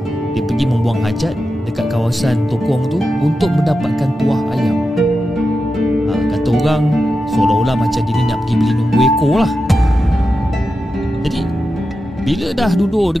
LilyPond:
\new Staff \with { instrumentName = "Nylon-string guitar" } { \time 4/4 \key d \minor \tempo 4 = 74 << { a'4 e''4 d''4. g''8 | f''4 e''8 d''8 bes'4 a'8 d''8 | \key d \major fis''4 a''4 b''4 a''4 | g''4 e''2~ e''8 r8 | } \\ { d8 <a d'>8 <a d'>8 <a d'>8 a,8 <a d'>8 <a d'>8 <a d'>8 | f8 <a d'>8 <a d'>8 <a d'>8 f8 <a d'>8 <a d'>8 <a d'>8 | d8 <a d'>8 <a d'>8 <a d'>8 a,8 <a d'>8 <a d'>8 <a d'>8 | e,8 <g cis'>8 <g cis'>8 <g cis'>8 e,8 <g cis'>8 <g cis'>8 <g cis'>8 | } >> }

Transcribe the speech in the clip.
Dia pergi membuang hajat Dekat kawasan tokong tu Untuk mendapatkan tuah ayam. Ha, Kata orang Seolah-olah macam dia ni nak pergi beli nombor ekor lah. Jadi bila dah duduk